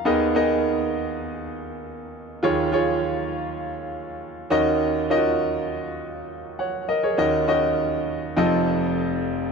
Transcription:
<<
  \new Staff \with { instrumentName = "Grand piano" } { \time 4/4 \key ees \minor \tempo 4 = 101 << { r1 | r1 | r2. <des'' ges''>8 <bes' ees''>16 <aes' des''>16~ | <aes' des''>16 r2. r8. | } \\ { <ces' ees' aes' bes' ees''>8 <ces' ees' aes' bes' ees''>4. r2 | <f' aes' des''>8 <f' aes' des''>4. r4. <des' ees' ges' bes' ees''>8~ | <des' ees' ges' bes' ees''>8 <des' ees' f' ges' bes' ees''>4. r2 | <des' ees' ges' bes' ees''>8 <des' ees' ges' bes' ees''>4. <c' ees' f' a' ees''>4. r8 | } >> }
  \new Staff \with { instrumentName = "Grand piano" } { \clef bass \time 4/4 \key ees \minor <ees, ees>1 | <ees, ees>2.~ <ees, ees>8 <ees, ees>8~ | <ees, ees>2.~ <ees, ees>8 r8 | <ees, ees>2 <f,, f,>2 | }
>>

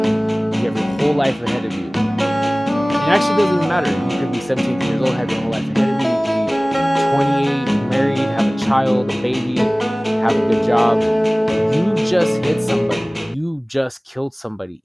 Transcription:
<<
  \new Staff \with { instrumentName = "Nylon-string guitar" } { \time 4/4 \key a \major \tempo 4 = 126 << { <g cis' fis'>4 <g cis' fis'>8 <g cis' fis'>8 <g cis' fis'>8 r8 <g cis' fis'>4 | <fis b d'>4 r8 <fis b d'>4 <fis b d'>4. | <fis b cis'>4 r8 <fis b cis'>4 <fis b cis'>4. | <cis' gis' b'>4. <cis' gis' b'>4 <cis' gis' b'>4. |
<gis cis' e'>4 r8 <gis cis' e'>4 <gis cis' e'>4. | <cis' gis' b'>4 r8 <cis' gis' b'>4 <cis' gis' b'>4. | <d' a' cis''>4. <d' a' cis''>4 <e' gis' cis''>4. | } \\ { a,2 e2 | a,2 r2 | g,2 d2 | a2 e2 |
a,2 a,2 | a2 e2 | e2 b,4 r4 | } >> }
  \new Staff \with { instrumentName = "Tenor saxophone" } { \time 4/4 \key a \major a4. r2 r8 | b8 cis'4 d'8 d'4. b8~ | b4. r2 r8 | cis'8 e'8 e'8 cis'8 cis'4. b8~ |
b8 cis'8 cis'4 r2 | a8 b8 a2.~ | a2. r4 | }
  \new Staff \with { instrumentName = "Upright bass" } { \clef bass \time 4/4 \key a \major a,,4. e,8 e,4 e,4 | a,,4. a,,8 a,,4 gis,,4 | g,,4. d,8 d,4 d,4 | a,,4. e,8 e,4 e,4 |
a,,4. cis,8 cis,4 cis,4 | a,,4. e,8 e,4 e,4 | e,,4. b,,8 b,,4 a,,4 | }
  \new DrumStaff \with { instrumentName = "Drums" } \drummode { \time 4/4 <bd ss sn>8 sn8 sn8 <bd sn>8 <bd ss sn>8 sn8 <ss sn>8 <bd sn>8 | <bd sn>8 <ss sn>8 sn8 <bd sn>8 <bd sn>8 <ss sn>8 sn8 <bd sn>8 | <bd ss sn>8 sn8 sn8 <bd sn>8 <bd ss sn>8 sn8 <ss sn>8 <bd sn>8 | <bd sn>8 <ss sn>8 sn8 <bd sn>8 <bd sn>8 <ss sn>8 sn8 <bd sn>8 |
<bd ss sn>8 sn8 sn8 <bd sn>8 <bd ss sn>8 sn8 <ss sn>8 <bd sn>8 | <bd sn>8 <ss sn>8 sn8 <bd sn>8 <bd sn>8 <ss sn>8 sn8 <bd sn>8 | <bd ss sn>8 sn8 sn8 <bd sn>8 <bd ss sn>8 sn8 <ss sn>8 <bd sn>8 | }
>>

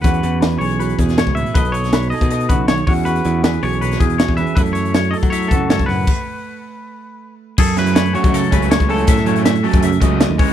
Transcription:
<<
  \new Staff \with { instrumentName = "Clean electric guitar" } { \time 4/4 \key fis \dorian \tempo 4 = 159 b'4 r8 cis''4 r4 e''8 | b'8 cis''4 dis''4 b'8 cis''8 cis''8 | b'4 r8 cis''4 r4 e''8 | b'8 cis''4 dis''8 cis''8 a'4 b'8~ |
b'2.~ b'8 r8 | a'8 b'4 cis''2 a'8~ | a'4 r2. | }
  \new Staff \with { instrumentName = "Clean electric guitar" } { \time 4/4 \key fis \dorian fis'4 b'8 cis''8 b'8 gis'8 cis''8 b'8 | dis''4 b'8 gis'8 dis''8 fis'8 cis''8 fis''8 | fis'4 b'8 cis''8 b'8 gis'8 cis''8 b'8 | e''4 cis''8 a'8 e''8 fis'8 cis''8 fis''8 |
r1 | gis'8 e'8 cis''8 fis'8 a'8 b'8 cis''4 | e''8 cis''8 e''8 a'8 e''8 dis''4 cis''8 | }
  \new Staff \with { instrumentName = "Clean electric guitar" } { \time 4/4 \key fis \dorian << { <cis' fis' gis'>4. gis'8 fis'2 | <fis' a'>4. a'8 a'4. <cis' fis' gis'>8~ | <cis' fis' gis'>4 gis'8 fis'4 gis'8 fis'8 <cis' fis' gis'>8 | <a e' a'>4. a'8 e'2 |
r1 | r4 a2 a8 cis'16 e'16 | r4 a2 a8 r8 | } \\ { e,4 e4. b,8 gis,8 a,8 | b,4 dis'4. cis8 dis8 e,8~ | e,8 e4. b,4. e,8 | fis,4 fis4. cis8 gis,8 a,8 |
r1 | fis,8 fis4 fis8 cis8 fis4. | fis,8 fis4 fis8 cis8 fis4 cis8 | } >> }
  \new Staff \with { instrumentName = "Overdriven electric guitar" } { \clef bass \time 4/4 \key fis \dorian r1 | r1 | r1 | r1 |
r1 | r8 <cis fis a cis'>8 r8 <cis fis a cis'>8 r8 <cis fis a cis'>8 r8 <cis fis a cis'>8 | r8 <cis fis a cis'>8 r8 <cis fis a cis'>8 r8 <cis fis a cis'>8 r8 <cis e gis cis'>8 | }
  \new Staff \with { instrumentName = "Picked electric bass" } { \clef bass \time 4/4 \key fis \dorian e,8 e,4 b,,4 e,8. cis,8 r16 | b,,4.~ b,,16 b,8. b,,4 e,8~ | e,8 e,4 b,,4 e,8. e,8 r16 | fis,4.~ fis,16 fis8. fis,4 fis,8 |
r1 | fis,4.~ fis,16 fis8. cis,8. cis,8. | a,4.~ a,16 fis,8. cis,8. dis,16 cis,8 | }
  \new DrumStaff \with { instrumentName = "Drums" } \drummode { \time 4/4 <hh bd>16 hh16 hh8 <hh sn>16 hh16 hho16 hh16 hh16 hh16 <hh bd>16 <hh sn>16 <hh sn>16 bd16 hh16 hh16 | <hh bd>16 hh16 hh16 <hh sn>16 <hh sn>16 hh16 hho16 <hh bd>16 hh16 hh16 <hh bd>8 <hh sn>16 hh16 <hho bd>8 | hh16 hh16 hh8 <hh sn>16 hh16 hho16 hh16 hh16 <hh sn>16 <hh bd>16 hh16 <hh sn>16 bd16 hh16 hh16 | <hh bd>16 hh16 hh16 hh16 <hh sn>16 hh16 hho16 <hh bd>16 hh16 hh16 <hh bd>8 <hh sn>16 <hh bd>16 <hho sn>8 |
<cymc bd>4 r4 r4 r4 | <cymc bd>16 hh16 <hh sn>16 hh16 <hh sn>16 hh16 hh16 <hh bd>16 hh16 hh16 <hh bd>16 hh16 <hh sn>16 <hh bd>16 hho16 hh16 | <hh bd>16 <hh sn>16 hh16 hh16 <hh sn>16 <hh sn>16 hho16 <hh bd>16 hh16 hh16 <hh bd>8 <hh sn>8 <hho bd>16 hh16 | }
>>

